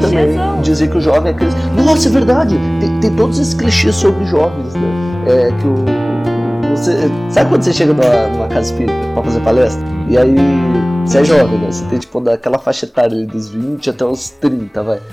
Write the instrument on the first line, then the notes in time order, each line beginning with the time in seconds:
nylon-string guitar
Already playing: D#2 D#3 A#3 D#4 F4
0.27 D#3
1.03 D#2
1.40 E2 C4
1.77 E4
2.14 C4
2.51 E3
3.64 F2 C4
4.02 G4
4.39 C4
4.75 F3
5.12 G2
5.50 G#2
5.87 A#2 D4
6.26 F4
6.63 D4
7.00 F3
7.38 C3
7.76 D3
8.12 D#2 G4
8.50 F4
8.88 G4
9.24 D#3
10.36 F2 F3 C4 F4
10.74 G4
11.11 A#3
11.29 C4
11.48 F3
11.83 G2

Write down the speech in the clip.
clichêzão. Dizer que o jovem é criança. Nossa, é verdade. Tem, tem todos esses clichês sobre jovens, né? É que o. o- não sei, sabe quando você chega numa, numa casa espírita pra fazer palestra? E aí. Você é jovem, né? Você tem tipo daquela faixa etária ali dos 20 até os 30, vai.